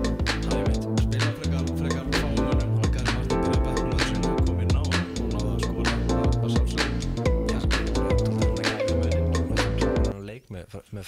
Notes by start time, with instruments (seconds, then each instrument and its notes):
Already playing: detuned saw bass A1, ambient pad C4 D4 G4 B4
0.04 cross-stick, open hi-hat
0.19 detuned saw bass A1, kick
0.28 clap, closed hi-hat
0.43 open hi-hat
0.51 grand piano C4 D4 G4 B4, open hi-hat
0.66 detuned saw bass A2, kick
0.74 closed hi-hat
0.97 kick, open hi-hat
1.12 closed hi-hat
1.21 clap, closed hi-hat
1.44 detuned saw bass E2, open hi-hat
1.59 closed hi-hat
1.67 closed hi-hat
1.90 cross-stick, open hi-hat
2.05 detuned saw bass A1
2.14 cross-stick, clap, closed hi-hat
2.37 grand piano C4 D4 G4 B4, open hi-hat
2.52 detuned saw bass A2, kick
2.60 closed hi-hat
2.84 detuned saw bass A1, kick, cross-stick, open hi-hat
2.99 closed hi-hat
3.07 clap, closed hi-hat
3.30 detuned saw bass F1, grand piano C4 E4 G4 A4, ambient pad C4 E4 A4, open hi-hat
3.45 detuned saw bass F2, closed hi-hat
3.53 detuned saw bass F1, kick, closed hi-hat
3.77 cross-stick, open hi-hat
3.92 detuned saw bass F1, kick
4.00 clap, closed hi-hat
4.15 open hi-hat
4.23 grand piano C4 E4 G4 A4, open hi-hat
4.38 detuned saw bass F2, kick
4.47 closed hi-hat
4.70 kick, open hi-hat
4.85 closed hi-hat
4.93 clap, closed hi-hat
5.16 detuned saw bass A#1, open hi-hat
5.31 closed hi-hat
5.39 ambient pad C4 D4 F4 A4, closed hi-hat
5.63 cross-stick, open hi-hat
5.78 detuned saw bass A#1
5.86 cross-stick, clap, closed hi-hat
6.09 grand piano C4 D4 F4 A4, open hi-hat
6.24 detuned saw bass A#2, kick
6.32 closed hi-hat
6.56 detuned saw bass A#1, kick, cross-stick, open hi-hat
6.71 closed hi-hat
6.79 clap, closed hi-hat
7.02 detuned saw bass F1, open hi-hat
7.17 detuned saw bass A#2, closed hi-hat
7.25 detuned saw bass A1, ambient pad G4 B4, synth pluck B4, kick, closed hi-hat
7.49 cross-stick, open hi-hat
7.64 detuned saw bass A1, kick
7.72 clap, closed hi-hat
7.87 open hi-hat
7.95 grand piano C4 D4 G4 B4, open hi-hat
8.10 detuned saw bass A2, synth pluck B4, kick
8.18 closed hi-hat
8.42 synth pluck B4, kick, open hi-hat
8.57 closed hi-hat
8.65 clap, closed hi-hat
8.80 synth pluck C5
8.88 detuned saw bass E2, open hi-hat
9.03 closed hi-hat
9.11 synth pluck C5, closed hi-hat
9.35 cross-stick, open hi-hat
9.50 detuned saw bass A1
9.58 synth pluck B4, cross-stick, clap, closed hi-hat
9.81 grand piano C4 D4 G4 B4, synth pluck A4, open hi-hat
9.96 detuned saw bass A2, kick
10.05 closed hi-hat